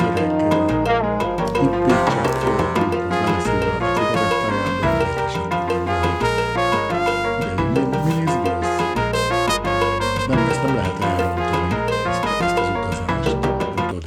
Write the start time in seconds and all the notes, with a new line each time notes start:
Already playing: F2
0.00 F3 F4 F5, cowbell, high conga
0.17 D#3 F3 D#4 F4 F5, cowbell, high conga
0.35 high conga
0.51 G#3 G#4 C5, cowbell, high conga, low agogo
0.68 A#1 G#3 G#4 A#4, cowbell, high conga, low agogo
0.86 A#2 A#3, cowbell, high conga
1.02 G#2 G#3 G#4 A#4, high conga
1.20 G1 F3 F4, cowbell, high conga, low timbale, low agogo
1.38 G2 G3 A#3 A#4 C#5, cowbell, high conga
1.55 F3 F4, cowbell, high conga, low agogo
1.73 F3 F4 F5, high conga
1.89 C3 F3 F4 F5, cowbell, high conga, high timbale, low agogo
2.07 C2 C#3 G3 G4 A#4, high conga, low conga, high timbale, low agogo
2.24 C3, cowbell, high bongo, high conga, high timbale
2.36 high bongo
2.41 G3 G4 A#4, cowbell, high conga
2.47 high bongo
2.58 F2, cowbell, low bongo, high conga, low timbale, low agogo
2.75 F3 F4 F5, cowbell, high conga, low timbale, low agogo
2.81 low bongo
2.92 F3 F4 F5, cowbell
3.10 F3 F4 G#4 F5, high conga
3.27 cowbell, high conga, low agogo
3.45 A#1 G#3 G#4 A#4, cowbell, high conga, low agogo
3.62 cowbell, high conga
3.80 F3 F4 C#5 F5, high conga
3.96 G1 G#3 G#4 A#4 D#5, cowbell, high conga, low agogo
4.14 F3 F4 C#5 F5, cowbell, high conga
4.31 cowbell, low agogo
4.48 A#3 C#4 A#4 C5
4.66 cowbell, high conga, low agogo
4.82 C2 E3 E4 A#4 E5, high conga, low conga, low agogo
5.00 G3 G4 A#4, cowbell, high conga
5.16 G3 G4 A#4, cowbell, high conga
5.35 F2, cowbell, high conga, low agogo
5.51 F3 F4 F5, cowbell, high conga, low agogo
5.67 F3 F4 F5, cowbell, high conga
5.86 F3 F4 G#4 F5, high conga
6.03 cowbell, high conga, low agogo
6.20 A#1 G#3 G#4 A#4, cowbell, high conga, low agogo
6.38 cowbell, high conga
6.55 F3 F4 C#5 F5
6.72 G1 G#3 G#4 A#4, cowbell, high conga, low agogo
6.89 F3 F4 F5, cowbell, high conga
7.06 cowbell, high conga, low agogo
7.24 A#3 A#4 C#5, high conga
7.41 cowbell, high conga, low agogo
7.58 C2 E3 E4 E5, high conga, low conga, low agogo
7.76 G3 G4 A#4, cowbell, high conga, low conga
7.92 G3 G4 A#4, cowbell, high conga
8.09 F2, cowbell, high conga, low agogo
8.27 F3 F4 F5, cowbell, high conga, low agogo
8.44 F3 F4 F5, cowbell, high conga
8.62 F3 F4 G#4 F5, high conga
8.79 G#4, cowbell, high conga, low agogo
8.95 A#1 G#3 G#4 A#4, cowbell, high conga, low agogo
9.13 C5, cowbell, high conga
9.30 F3 F4 C#5 F5, high conga
9.47 G1 G#3 G#4 A#4 D#5, cowbell, high conga, low timbale, low agogo
9.64 F3 F4 C#5 F5, cowbell, high conga
9.81 cowbell, high conga, low agogo
9.99 A#3 A#4 C5 C#5, high conga
10.16 C5, cowbell, high conga, low agogo
10.33 C2 E3 E4 A#4 E5, high conga, low conga, low agogo
10.50 G3 G4 A#4, cowbell, high conga, low conga
10.67 G3 G4 A#4, cowbell, high conga
10.84 F2, cowbell, high conga, low agogo
11.02 F3 F4 F5, cowbell, high conga, low agogo
11.19 F3 F4 F5, cowbell, high conga
11.37 F3 F4 G#4 F5, high conga
11.53 cowbell, high conga, low agogo
11.70 A#1 G#3 G#4 A#4, cowbell, high conga, low agogo
11.88 C5, cowbell, high conga
12.05 F3 F4 C#5 F5, high conga
12.22 G1 G#3 G#4 A#4 D#5, cowbell, high conga, low agogo
12.40 F3 F4 F5, cowbell, high conga
12.57 cowbell, high conga, low agogo
12.74 A#3 A#4 C#5, high conga
12.92 cowbell, high conga, low agogo
13.08 C2 E3 E4 E5, high conga, high timbale, low agogo
13.26 G3 G4 A#4, cowbell, low conga
13.43 G3 G4 A#4, cowbell, low conga, high timbale
13.60 F2, cowbell, low conga, low timbale, low agogo
13.77 F3 F4 F5, cowbell, low conga, low timbale, low agogo